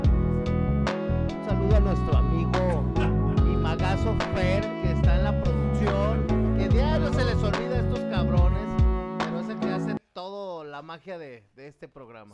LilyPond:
<<
  \new Staff \with { instrumentName = "Ambient pad" } { \time 4/4 \key fis \dorian \tempo 4 = 72 <e' gis' fis'' b''>1 | <e a fis'' cis'''>1~ | <e a fis'' cis'''>1 | }
  \new Staff \with { instrumentName = "Tenor saxophone" } { \time 4/4 \key fis \dorian b8 b8 cis'8 e'8 fis'4. r8 | gis'8 e'8 e'4 cis'8 b8 b8 gis16 cis'16 | b8 b8 cis'8 cis'8 fis4. r8 | }
  \new Staff \with { instrumentName = "Synth keys" } { \time 4/4 \key fis \dorian <e gis cis' fis'>2.~ <e gis cis' fis'>8 <e gis cis' fis'>8 | <e a cis' fis'>2.~ <e a cis' fis'>8 <e a cis' fis'>8 | <e a cis' fis'>2.~ <e a cis' fis'>8 <e a cis' fis'>8 | }
  \new Staff \with { instrumentName = "Fretless electric bass" } { \clef bass \time 4/4 \key fis \dorian e,,8 e,,16 cis,16 r16 e,,16 r16 b,,8. b,,4 gis,,8 | fis,,8 fis,,16 e,,16 r16 fis,,16 r16 cis,8. cis,4 a,,8 | fis,,8 fis,,16 e,,16 r16 fis,,16 r16 cis,16 fis,,16 r4. r16 | }
  \new DrumStaff \with { instrumentName = "Drums" } \drummode { \time 4/4 <hh bd>8 hh8 <hc hh>8 hh8 <hh bd>8 <hh bd>8 <hc hh>8 hh8 | <hh bd>8 hh8 <hc hh>8 hh8 <hh bd>8 hh8 <hc hh>8 hh8 | <hh bd>8 hh8 <hc hh>8 hh8 <hh bd>8 <hh bd>8 <hc hh>8 hh8 | }
>>